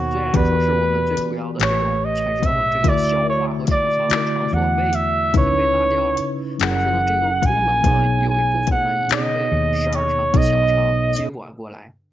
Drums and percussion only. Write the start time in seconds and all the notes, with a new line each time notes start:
0.34 kick, closed hi-hat
1.17 closed hi-hat
1.60 clap, closed hi-hat
2.43 kick, closed hi-hat
2.84 kick, closed hi-hat
3.67 kick, closed hi-hat
4.10 clap, closed hi-hat
4.93 closed hi-hat
5.34 kick, closed hi-hat
6.17 closed hi-hat
6.60 clap, closed hi-hat
7.42 kick, closed hi-hat
7.84 kick, closed hi-hat
8.67 kick, closed hi-hat
9.09 clap, closed hi-hat
9.93 closed hi-hat
10.34 kick, closed hi-hat
11.16 closed hi-hat